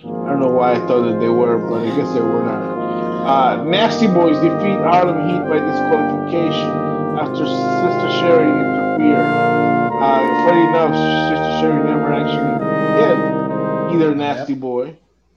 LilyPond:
<<
  \new Staff \with { instrumentName = "Cornet" } { \time 4/4 \key ees \major \tempo 4 = 67 aes'4 c''8. bes'16 aes'4 ees''8. d''16 | ees''4. f''8 g''4 ees''8. r16 | f''2 f''4 bes''4 | g''4 f''4 ees''4 c''8 r8 | }
  \new Staff \with { instrumentName = "Trumpet" } { \time 4/4 \key ees \major f'2 f'2 | g'2 g'4 g'4 | f'2 f'4 f'4 | ees'2 ees'4 ees'8 r8 | }
  \new Staff \with { instrumentName = "French horn" } { \time 4/4 \key ees \major bes8 aes4. c'4 bes4 | bes8 c'8 bes8 d'8 c'8 bes8 bes4 | c'2 bes4 bes4 | bes2 aes4 aes8 r8 | }
  \new Staff \with { instrumentName = "Trombone" } { \clef bass \time 4/4 \key ees \major f4 f4 f4 f4 | ees2 d4 ees4 | c2 d4 d4 | ees2 ees4 ees8 r8 | }
  \new Staff \with { instrumentName = "Tuba" } { \clef bass \time 4/4 \key ees \major aes,,1 | g,,1 | aes,,2 bes,,4 d,4 | ees,4 d,4 c,4. r8 | }
>>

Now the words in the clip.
I don't know why I thought that they were, but I guess they were not. Uh, Nasty Boys defeat Harlem Heat by disqualification after Sister Sherry interfered. Uh, funny enough, Sister Sherry never actually hit either Nasty Boy,